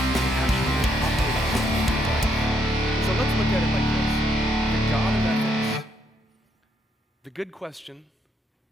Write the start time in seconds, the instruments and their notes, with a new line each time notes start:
Already playing: fingered electric bass C2, distorted electric guitar C3 G3 C4
0.13 fingered electric bass C2, distorted electric guitar C3 G3 C4, snare, open hi-hat
0.31 fingered electric bass C2, open hi-hat
0.48 fingered electric bass C2, distorted electric guitar C3 G3 C4, kick, open hi-hat
0.66 fingered electric bass C#2, distorted electric guitar C3 G3 C4, open hi-hat
0.83 fingered electric bass D1, distorted electric guitar D2 A2 D3, kick, open hi-hat
1.01 fingered electric bass D1, snare, open hi-hat
1.18 fingered electric bass D1, distorted electric guitar D2 A2 D3, kick, open hi-hat
1.35 fingered electric bass D1, distorted electric guitar D2 A2 D3, open hi-hat
1.52 fingered electric bass D1, distorted electric guitar D2 A2 D3, snare, open hi-hat
1.70 fingered electric bass D1, open hi-hat
1.87 fingered electric bass D1, distorted electric guitar D2 A2 D3, kick
2.04 fingered electric bass D1, distorted electric guitar D2 A2 D3, floor tom
2.21 fingered electric bass D1, distorted electric guitar D2 A2, kick, ride bell
2.25 distorted electric guitar D3